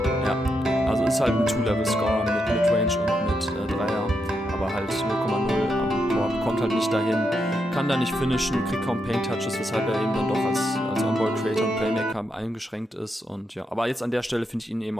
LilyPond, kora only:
<<
  \new Staff \with { instrumentName = "Kora" } { \time 12/8 \key c \major \tempo 4. = 99 <c' a'>8 g'8 c'4. r4 a'8 e''4 d''8 b'8~ | b'8 c''8 f'4 g'4. g'8 d''4 c''8 a'8~ | a'8 g'8 c'4 d'8 c'4 e''4. f''8 b'8~ | b'8 c''8 f'4 g'8 f'4 d''4. e''8 a'8~ |
a'8 g'8 c'4 d'8 c'4 e''4. f''8 b'8 | }
  \new Staff \with { instrumentName = "Kora" } { \clef bass \time 12/8 \key c \major c4 r8 g4 r8 a,4 r8 a4 r8 | f4 r8 c'4 r8 g,4 r8 g4 r8 | c4 r8 g4 r8 a,4 r8 a4 r8 | f4 r8 c'4 r8 g,4 r8 g4 r8 |
c4 r8 g4 r8 a,4 r8 a4 r8 | }
>>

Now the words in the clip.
ja. Also ist halt ein Two-Level-Scorer mit Midrange und mit äh, Dreier, aber halt 0,0 am Korb, kommt halt nicht dahin, kann da nicht finishen, kriegt kaum Paint-Touches, weshalb er eben dann doch als, als On-Ball-Creator und Playmaker eingeschränkt ist und ja, aber jetzt an der Stelle finde ich ihn eben